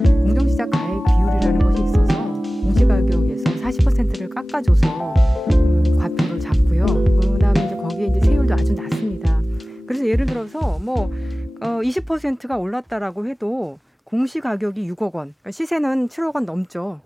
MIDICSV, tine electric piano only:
0, 0, Header, 1, 2, 480
1, 0, Start_track
1, 0, Key_signature, 0, "major"
1, 0, Tempo, 681818
1, 30, Time_signature, 4, 2, 24, 8
1, 9600, End_track
2, 0, Start_track
2, 0, Title_t, "Tine electric piano"
2, 0, Program_c, 0, 4
2, 0, Control_c, 0, 64, 127
2, 2, Note_on_c, 0, 57, 82
2, 17, Note_on_c, 0, 61, 63
2, 30, Note_on_c, 0, 64, 73
2, 38, Control_c, 0, 64, 0
2, 43, Note_on_c, 0, 73, 92
2, 63, Note_on_c, 0, 62, 71
2, 75, Note_off_c, 0, 61, 0
2, 142, Control_c, 0, 64, 127
2, 271, Note_off_c, 0, 73, 0
2, 511, Note_on_c, 0, 85, 65
2, 515, Note_on_c, 0, 81, 56
2, 730, Note_off_c, 0, 81, 0
2, 738, Note_off_c, 0, 85, 0
2, 739, Note_on_c, 0, 81, 74
2, 744, Note_on_c, 0, 78, 63
2, 874, Note_off_c, 0, 81, 0
2, 877, Note_off_c, 0, 78, 0
2, 897, Note_on_c, 0, 78, 63
2, 901, Note_on_c, 0, 74, 59
2, 957, Note_off_c, 0, 57, 0
2, 971, Note_off_c, 0, 64, 0
2, 986, Note_on_c, 0, 56, 77
2, 988, Note_off_c, 0, 62, 0
2, 998, Control_c, 0, 64, 0
2, 998, Note_on_c, 0, 62, 72
2, 1011, Note_on_c, 0, 64, 73
2, 1025, Note_on_c, 0, 72, 85
2, 1114, Control_c, 0, 64, 127
2, 1120, Note_off_c, 0, 78, 0
2, 1122, Note_off_c, 0, 74, 0
2, 1928, Note_off_c, 0, 56, 0
2, 1934, Note_off_c, 0, 62, 0
2, 1941, Note_off_c, 0, 64, 0
2, 1941, Note_on_c, 0, 57, 79
2, 1948, Note_off_c, 0, 72, 0
2, 1954, Note_on_c, 0, 60, 75
2, 1959, Control_c, 0, 64, 0
2, 1968, Note_on_c, 0, 67, 74
2, 1981, Note_on_c, 0, 71, 77
2, 2089, Control_c, 0, 64, 127
2, 3377, Note_off_c, 0, 71, 0
2, 3408, Note_on_c, 0, 81, 67
2, 3522, Note_on_c, 0, 79, 69
2, 3524, Note_on_c, 0, 76, 58
2, 3529, Note_off_c, 0, 81, 0
2, 3622, Note_off_c, 0, 79, 0
2, 3623, Note_off_c, 0, 76, 0
2, 3638, Note_on_c, 0, 76, 66
2, 3643, Note_on_c, 0, 72, 55
2, 3762, Note_off_c, 0, 72, 0
2, 3764, Note_off_c, 0, 76, 0
2, 3770, Note_on_c, 0, 72, 62
2, 3774, Note_on_c, 0, 69, 52
2, 3837, Note_off_c, 0, 57, 0
2, 3844, Note_off_c, 0, 60, 0
2, 3850, Note_on_c, 0, 57, 81
2, 3851, Note_off_c, 0, 67, 0
2, 3861, Note_on_c, 0, 62, 73
2, 3875, Note_on_c, 0, 65, 75
2, 3878, Control_c, 0, 64, 0
2, 3880, Note_off_c, 0, 72, 0
2, 3889, Note_on_c, 0, 72, 86
2, 3998, Note_off_c, 0, 69, 0
2, 4024, Control_c, 0, 64, 127
2, 4800, Note_off_c, 0, 57, 0
2, 4806, Note_off_c, 0, 62, 0
2, 4812, Note_on_c, 0, 57, 83
2, 4813, Note_off_c, 0, 65, 0
2, 4820, Note_off_c, 0, 72, 0
2, 4825, Note_on_c, 0, 65, 67
2, 4837, Control_c, 0, 64, 0
2, 4839, Note_on_c, 0, 67, 69
2, 4852, Note_on_c, 0, 69, 60
2, 4893, Note_off_c, 0, 69, 0
2, 4897, Note_on_c, 0, 71, 81
2, 4962, Control_c, 0, 64, 127
2, 5324, Note_on_c, 0, 77, 76
2, 5761, Note_off_c, 0, 57, 0
2, 5768, Note_off_c, 0, 65, 0
2, 5769, Note_off_c, 0, 77, 0
2, 5775, Note_off_c, 0, 67, 0
2, 5784, Note_on_c, 0, 57, 76
2, 5798, Control_c, 0, 64, 0
2, 5798, Note_on_c, 0, 64, 72
2, 5805, Note_off_c, 0, 71, 0
2, 5811, Note_on_c, 0, 67, 65
2, 5823, Note_on_c, 0, 72, 87
2, 5910, Control_c, 0, 64, 127
2, 7679, Note_off_c, 0, 57, 0
2, 7685, Note_off_c, 0, 64, 0
2, 7692, Note_off_c, 0, 67, 0
2, 7698, Note_off_c, 0, 72, 0
2, 7710, Note_on_c, 0, 58, 69
2, 7720, Control_c, 0, 64, 0
2, 7725, Note_on_c, 0, 61, 71
2, 7737, Note_on_c, 0, 64, 69
2, 7750, Note_on_c, 0, 72, 82
2, 7829, Control_c, 0, 64, 127
2, 9122, Note_off_c, 0, 58, 0
2, 9129, Note_off_c, 0, 61, 0
2, 9135, Note_off_c, 0, 64, 0
2, 9142, Note_off_c, 0, 72, 0
2, 9156, Note_on_c, 0, 58, 50
2, 9162, Note_on_c, 0, 61, 52
2, 9169, Note_on_c, 0, 64, 46
2, 9175, Note_on_c, 0, 70, 54
2, 9600, Note_off_c, 0, 58, 0
2, 9600, Note_off_c, 0, 61, 0
2, 9600, Note_off_c, 0, 64, 0
2, 9600, Note_off_c, 0, 70, 0
2, 9600, End_track
0, 0, End_of_file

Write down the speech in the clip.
공정시작 가액 비율이라는 것이 있어서 공시가격에서 40%를 깎아줘서 어, 과표를 잡고요. 그다음에 이제 거기에 이제 세율도 아주 낮습니다. 그래서 예를 들어서 뭐 어, 20%가 올랐다라고 해도 공시 가격이 6억 원, 그러니까 시세는 7억 원 넘죠.